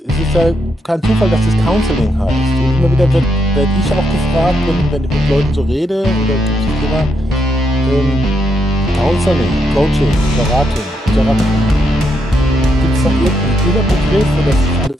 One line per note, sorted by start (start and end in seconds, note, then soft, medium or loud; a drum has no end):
0.09 0.39 D1 medium
0.09 0.40 D2 medium
0.09 0.40 D3 loud
0.41 0.70 D1 medium
0.41 0.66 D2 medium
1.03 1.63 A1 medium
1.03 1.65 A2 medium
1.03 1.66 A3 loud
1.66 1.95 D1 medium
1.66 1.96 D2 medium
1.66 1.97 D3 medium
1.97 2.27 D1 medium
1.97 2.23 D2 medium
2.28 3.19 C2 medium
2.28 3.22 C3 medium
2.28 3.22 C4 medium
3.23 3.82 G1 medium
3.23 3.85 G2 medium
3.23 3.85 G3 loud
3.85 4.45 D1 loud
3.85 4.47 D2 loud
3.85 4.47 D3 loud
4.48 4.77 F1 medium
4.48 4.78 F2 loud
4.48 4.79 F3 loud
4.79 5.09 D1 medium
4.79 5.05 D2 medium
5.11 5.40 D1 medium
5.11 5.41 D2 medium
5.11 5.42 D3 loud
5.41 5.71 D1 medium
5.41 5.67 D2 medium
6.04 6.64 A1 medium
6.04 6.67 A2 medium
6.04 6.67 A3 medium
6.67 6.97 D1 medium
6.67 6.98 D2 medium
6.67 6.98 D3 medium
7.00 7.29 D1 medium
7.00 7.25 D2 medium
7.30 8.20 C2 medium
7.30 8.24 C3 medium
7.30 8.24 C4 loud
8.24 8.84 G1 medium
8.24 8.86 G2 medium
8.24 8.87 G3 medium
8.87 9.47 F1 medium
8.87 9.49 F2 medium
8.87 9.50 F3 medium
9.51 10.09 D1 medium
9.51 10.12 D2 medium
9.51 10.13 D3 loud
10.13 10.42 D1 medium
10.13 10.43 D2 medium
10.13 10.44 D3 loud
10.13 14.88 D4 medium
10.13 14.88 A4 medium
10.13 14.88 E5 medium
10.13 kick loud
10.13 crash loud
10.44 10.74 D1 medium
10.44 10.69 D2 medium
10.44 ride medium
10.76 ride medium
11.07 11.66 A1 medium
11.07 11.69 A2 medium
11.07 11.70 A3 loud
11.07 kick loud
11.07 ride medium
11.39 snare loud
11.39 ride loud
11.56 snare soft
11.70 11.99 D1 medium
11.70 12.00 D2 loud
11.70 12.01 D3 loud
11.70 kick loud
11.70 ride medium
12.01 12.31 D1 medium
12.01 12.27 D2 medium
12.01 ride loud
12.32 13.23 C2 medium
12.32 13.25 C3 loud
12.32 13.26 C4 loud
12.32 kick loud
12.32 ride medium
12.64 kick loud
12.64 ride medium
12.95 ride medium
13.25 13.85 G1 medium
13.25 13.88 G2 medium
13.25 13.88 G3 loud
13.25 kick loud
13.25 ride loud
13.58 ride medium
13.88 14.48 D1 medium
13.88 14.51 D2 medium
13.88 14.51 D3 medium
13.88 kick loud
13.88 snare loud
13.88 ride medium
14.21 ride medium
14.52 14.81 F1 medium
14.52 14.82 F2 loud
14.52 14.83 F3 loud
14.52 kick loud
14.52 ride loud
14.84 14.88 D1 medium
14.84 14.88 D2 medium
14.84 ride medium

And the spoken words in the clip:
es ist ja kein Zufall, dass das Counseling heißt. Und immer wieder werde werd ich auch gefragt, wenn, wenn ich mit Leuten so rede oder gibt es das Thema ähm, Counseling, Coaching, Beratung, Therapie. Gibt es da mhm. irgendeinen Überbegriff oder ist das alles